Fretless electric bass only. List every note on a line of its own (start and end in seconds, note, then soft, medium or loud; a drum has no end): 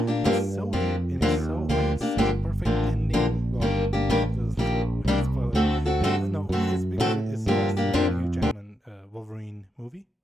0.00 0.23 A#2 medium
0.26 0.72 G2 medium
0.73 1.20 F2 medium
1.21 1.68 D#2 medium
1.69 1.97 D2 medium
2.00 muted fretless electric bass stroke soft
2.17 2.64 G1 medium
2.65 3.12 A1 medium
3.13 3.59 A#1 medium
3.60 4.07 G1 medium
4.09 4.56 A1 medium
4.57 5.04 A#1 medium
5.05 5.52 C2 medium
5.53 6.00 D2 medium
6.01 6.48 G2 medium
6.49 6.96 F#2 medium
6.98 7.45 A2 medium
7.46 7.93 G2 loud
7.94 8.41 F2 medium
8.42 8.51 D2 medium